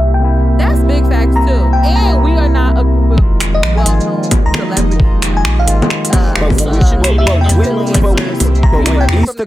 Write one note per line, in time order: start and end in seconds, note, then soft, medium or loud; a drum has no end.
0.00 3.16 C2 medium
0.00 0.19 C3 medium
0.00 3.19 G3 medium
0.00 0.21 A#3 medium
0.00 3.18 A#3 medium
0.00 3.89 C4 medium
0.00 0.23 E4 medium
0.00 3.18 E4 medium
0.00 3.18 G4 medium
0.00 3.19 G4 medium
0.00 0.11 E5 medium
0.14 0.38 G5 medium
0.20 0.65 C3 medium
0.20 0.66 A#3 medium
0.24 0.67 E4 loud
0.78 1.31 C3 medium
0.82 1.34 A#3 medium
0.87 1.36 E4 medium
1.32 2.00 C3 medium
1.32 2.02 A#3 medium
1.32 1.70 A#5 medium
1.40 2.04 E4 medium
1.73 1.93 G5 medium
1.96 2.58 A#5 medium
2.02 2.47 C3 medium
2.02 2.48 A#3 medium
2.06 2.49 E4 loud
2.60 3.14 C3 medium
2.60 3.16 A#3 medium
2.68 3.18 E4 medium
3.14 3.62 F1 loud
3.14 3.82 D#3 medium
3.14 6.82 F3 medium
3.14 3.84 G#3 medium
3.14 kick loud
3.22 3.86 F4 loud
3.40 9.25 A#3 medium
3.40 finger snap medium
3.40 open hi-hat medium
3.40 shaker medium
3.54 3.75 D#5 medium
3.63 3.85 A#1 medium
3.63 finger snap loud
3.77 4.01 G#5 medium
3.84 4.00 G#1 medium
3.84 4.29 D#3 loud
3.84 4.30 G#3 medium
3.84 open hi-hat medium
3.84 shaker medium
3.88 4.31 F4 loud
4.01 shaker soft
4.07 6.82 D#4 medium
4.23 shaker soft
4.31 kick loud
4.31 open hi-hat medium
4.31 low bongo medium
4.31 shaker medium
4.42 4.54 C2 loud
4.42 4.95 D#3 medium
4.42 4.70 A#5 medium
4.47 4.98 G#3 medium
4.47 5.00 F4 medium
4.54 finger snap loud
4.54 low bongo medium
4.76 5.44 F1 medium
4.76 9.25 G4 medium
4.76 open hi-hat medium
4.76 low bongo soft
4.76 shaker medium
4.91 shaker soft
4.96 5.64 D#3 medium
4.96 kick loud
5.00 5.66 G#3 medium
5.04 5.68 F4 loud
5.22 finger snap medium
5.22 open hi-hat medium
5.22 shaker medium
5.37 5.57 G#5 medium
5.45 5.67 A#1 medium
5.45 finger snap loud
5.59 5.90 F5 medium
5.65 5.81 G#1 medium
5.65 6.10 D#3 loud
5.65 6.11 G#3 medium
5.65 6.12 F4 loud
5.65 open hi-hat medium
5.65 shaker medium
5.82 low bongo medium
5.82 shaker soft
5.90 finger snap medium
6.05 open hi-hat soft
6.05 shaker soft
6.13 kick loud
6.13 open hi-hat medium
6.13 low bongo medium
6.13 shaker medium
6.23 6.77 D#3 medium
6.28 6.79 G#3 medium
6.28 6.81 F4 medium
6.36 6.57 F1 loud
6.36 finger snap loud
6.50 kick medium
6.50 low bongo medium
6.58 6.80 G#1 medium
6.58 open hi-hat medium
6.58 shaker medium
6.73 shaker soft
6.78 7.26 C2 loud
6.78 7.46 C3 medium
6.78 7.48 A#3 medium
6.78 kick loud
6.86 7.50 E4 loud
7.04 finger snap medium
7.04 open hi-hat medium
7.04 shaker medium
7.12 9.25 C4 medium
7.18 7.38 E5 medium
7.27 7.48 E2 medium
7.27 finger snap loud
7.41 7.65 G5 medium
7.47 7.63 E2 medium
7.47 7.92 C3 loud
7.47 7.93 A#3 medium
7.47 9.25 E4 medium
7.47 open hi-hat medium
7.47 shaker medium
7.52 7.94 E4 loud
7.64 shaker soft
7.87 shaker soft
7.94 kick loud
7.94 open hi-hat medium
7.94 low bongo medium
7.94 shaker medium
8.06 8.17 G1 loud
8.06 8.58 C3 medium
8.06 8.61 A#3 medium
8.13 8.63 E4 medium
8.18 finger snap loud
8.18 low bongo medium
8.40 9.08 C2 medium
8.40 open hi-hat medium
8.40 low bongo soft
8.40 shaker medium
8.55 9.25 C3 medium
8.55 shaker soft
8.63 9.25 A#3 medium
8.63 8.98 A#5 medium
8.63 kick loud
8.67 9.25 E4 loud
8.86 finger snap medium
8.86 open hi-hat medium
8.86 shaker medium
9.01 9.20 G5 medium
9.08 9.25 E2 medium
9.08 finger snap loud